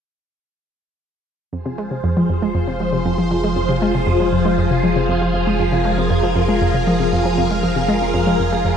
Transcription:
1.53 8.77 F1 medium
1.53 1.57 F2 medium
1.53 8.77 F3 medium
1.53 8.77 F4 medium
1.53 8.77 G#4 medium
1.53 5.56 C5 medium
1.66 1.76 C3 medium
1.78 1.82 G#3 medium
1.91 1.95 C3 medium
2.04 2.14 F2 medium
2.17 2.27 F3 medium
2.30 2.40 F2 medium
2.42 2.49 G#3 medium
2.55 2.59 F2 medium
2.67 2.78 C3 medium
2.80 2.87 F3 medium
2.93 2.97 C3 medium
3.05 3.16 F2 loud
3.18 3.29 F3 medium
3.31 3.38 F2 medium
3.44 3.51 G#3 medium
3.56 3.60 F2 medium
3.69 3.79 C3 medium
3.82 3.86 G#3 medium
3.95 3.99 C3 medium
4.07 4.17 F2 medium
4.20 4.30 F3 medium
4.33 4.43 F2 medium
4.45 4.52 G#3 medium
4.58 4.62 F2 medium
4.71 4.81 C3 medium
4.83 4.90 F3 medium
4.96 5.00 C3 medium
5.09 5.19 F2 medium
5.22 5.32 F3 medium
5.34 5.41 F2 medium
5.47 5.54 G#3 medium
5.59 5.64 F2 medium
5.59 8.77 A#4 medium
5.72 5.83 C3 medium
5.85 5.89 G#3 medium
5.98 6.02 C3 medium
6.10 6.21 F2 medium
6.23 6.34 F3 medium
6.36 6.46 F2 medium
6.49 6.56 G#3 medium
6.61 6.66 F2 medium
6.74 6.85 C3 medium
6.87 6.94 F3 medium
7.00 7.04 C3 medium
7.13 7.23 F2 medium
7.25 7.36 F3 medium
7.38 7.45 F2 loud
7.51 7.57 G#3 medium
7.63 7.67 F2 medium
7.76 7.86 C3 medium
7.88 7.93 G#3 medium
8.01 8.05 C3 medium
8.14 8.24 F2 loud
8.27 8.37 F3 medium
8.40 8.50 F2 medium
8.53 8.59 G#3 medium
8.65 8.69 F2 medium

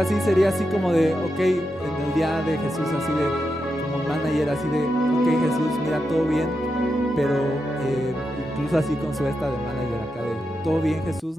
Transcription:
0.00 1.74 F#1 medium
0.00 1.75 F#2 medium
0.00 0.90 C#3 medium
0.00 0.90 C#4 medium
0.00 1.75 C#4 medium
0.00 0.92 F#4 medium
0.00 0.94 F#4 medium
0.00 1.75 F#4 medium
0.00 0.92 C#5 medium
0.00 0.94 C#5 medium
0.00 4.45 C#5 medium
0.00 0.11 A5 medium
0.08 0.30 G#3 medium
0.08 1.75 C#4 medium
0.08 0.31 G#5 medium
0.30 0.51 E3 medium
0.30 0.53 E5 medium
0.50 0.91 F#3 medium
0.50 0.93 F#5 medium
0.92 1.77 C#3 medium
0.92 1.34 F#3 medium
0.92 1.77 C#4 medium
0.92 1.77 F#4 medium
0.92 1.77 C#5 medium
0.92 1.78 C#5 medium
0.92 1.34 F#5 medium
1.78 4.45 E1 medium
1.78 4.46 E2 medium
1.78 1.96 E3 medium
1.78 2.70 G#3 loud
1.78 2.73 C#4 medium
1.78 4.45 C#4 medium
1.78 2.26 E4 medium
1.78 4.45 G#4 medium
1.78 2.74 G#4 medium
1.78 1.95 G#4 medium
1.78 2.73 C#5 medium
1.78 1.96 C#5 medium
1.78 2.77 G#5 medium
2.26 2.43 E3 medium
2.26 2.75 F#4 medium
2.26 2.42 G#4 medium
2.26 2.44 C#5 medium
2.74 2.92 E3 medium
2.74 3.61 C#4 medium
2.74 3.62 E4 loud
2.74 3.18 G#4 medium
2.74 2.90 G#4 medium
2.74 3.61 G#4 medium
2.74 3.61 C#5 medium
2.74 2.91 C#5 medium
2.74 3.65 E6 loud
3.19 3.36 E3 medium
3.19 3.61 G#4 medium
3.19 3.37 G#4 medium
3.19 3.36 C#5 medium
3.62 3.79 E3 medium
3.62 4.47 C#4 medium
3.62 4.27 C#4 loud
3.62 4.49 E4 medium
3.62 3.78 G#4 medium
3.62 4.47 G#4 medium
3.62 3.79 C#5 medium
3.62 4.47 C#5 medium
3.62 4.29 C#6 medium
4.06 4.22 E3 medium
4.06 4.22 G#4 medium
4.06 4.22 C#5 medium
4.27 4.50 A3 medium
4.27 4.49 A5 medium
4.48 7.98 D2 medium
4.48 8.10 D2 medium
4.48 4.66 F#3 medium
4.48 5.85 B3 loud
4.48 6.29 F#4 medium
4.48 4.65 F#4 medium
4.48 9.15 F#4 medium
4.48 4.95 F#4 medium
4.48 4.65 B4 medium
4.48 7.98 B4 medium
4.48 6.29 B4 medium
4.48 5.87 B5 medium
4.94 5.10 F#3 medium
4.94 6.30 E4 loud
4.94 5.12 F#4 medium
4.94 5.11 B4 medium
5.41 5.57 F#3 medium
5.41 5.57 F#4 medium
5.41 5.57 B4 medium
5.84 6.01 F#3 medium
5.84 6.29 C#4 loud
5.84 6.03 F#4 medium
5.84 6.02 B4 medium
5.84 6.30 C#6 medium
6.30 6.46 F#3 medium
6.30 7.21 B3 loud
6.30 7.21 D4 medium
6.30 7.19 F#4 medium
6.30 6.47 F#4 medium
6.30 6.46 B4 medium
6.30 7.19 B4 medium
6.30 7.22 B5 medium
6.76 6.92 F#3 medium
6.76 6.95 F#4 medium
6.76 6.92 B4 medium
7.20 7.89 D3 medium
7.20 7.38 F#3 medium
7.20 8.12 F#4 medium
7.20 8.13 F#4 medium
7.20 8.14 G#4 medium
7.20 8.13 G#4 medium
7.20 7.40 G#4 medium
7.20 8.12 B4 medium
7.20 7.38 B4 medium
7.20 7.92 D5 medium
7.67 7.83 F#3 medium
7.67 7.85 G#4 medium
7.67 7.84 B4 medium
7.91 8.15 F#3 medium
7.91 8.15 F#5 medium
8.14 10.14 C#2 medium
8.14 8.31 F#3 medium
8.14 9.15 A3 medium
8.14 8.64 E4 medium
8.14 9.13 F#4 medium
8.14 9.12 A4 medium
8.14 9.16 A4 medium
8.14 8.32 A4 medium
8.14 9.13 C#5 medium
8.14 8.31 C#5 medium
8.14 11.20 C#5 medium
8.14 8.83 A5 medium
8.65 8.81 F#3 medium
8.65 9.15 F#4 medium
8.65 8.82 A4 medium
8.65 8.82 C#5 medium
9.14 9.31 F3 soft
9.14 10.17 G#3 medium
9.14 10.16 F4 medium
9.14 9.66 G#4 medium
9.14 10.18 B4 medium
9.14 10.19 B4 medium
9.14 9.32 B4 soft
9.14 10.16 C#5 medium
9.14 9.32 C#5 medium
9.14 10.14 G#5 medium
9.66 9.82 F3 soft
9.66 10.18 F4 medium
9.66 9.82 B4 soft
9.66 9.82 C#5 soft
10.17 11.20 F#1 medium
10.17 11.20 F#2 medium
10.17 10.35 F#3 medium
10.17 11.20 G#3 medium
10.17 11.20 C#4 medium
10.17 11.20 F#4 medium
10.17 11.20 A4 medium
10.17 10.34 A4 medium
10.17 10.33 C#5 medium
10.17 11.20 C#5 medium
10.17 11.20 G#5 medium
10.70 10.88 F#3 soft
10.70 10.87 A4 soft
10.70 10.86 C#5 soft

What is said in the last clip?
así, sería así como de, ok, en el día de Jesús, así de, como manager, así de, ok Jesús, mira, todo bien, pero eh, incluso así con su esta de manager acá de, todo bien Jesús,